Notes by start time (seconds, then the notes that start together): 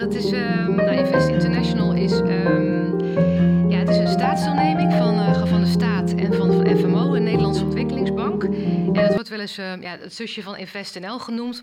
Already playing: D#2 G3 A#3 G4
0.01 G#3
0.24 G3
0.48 F3
0.68 G3
0.78 D#5
0.90 C4
0.97 C#5
1.14 D#2 C5
1.36 F3
1.57 A#3
1.79 F3
2.01 G3
2.12 A#4
2.23 F3
2.46 D#3 C5
2.70 F3
2.93 G4
3.17 F2 C#5
3.39 F3
3.64 G#3
3.88 F3 D#5
4.06 F5
4.11 G3
4.23 G5
4.35 F3
4.42 G#5
4.58 D#3 G5
4.75 F5
4.81 F3
4.92 D#5
5.05 G#4
5.27 F2 C5
5.51 F3
5.75 G#3
5.98 F3
6.21 G3
6.31 A#4
6.43 F3
6.49 G4
6.66 D#3 G#4
6.89 F3
7.12 G#4
7.33 D#2 G4
7.55 G3
7.79 A#3
8.00 G3
8.22 G#3
8.43 G3
8.65 F3
8.88 G3
8.97 D#5
9.09 G4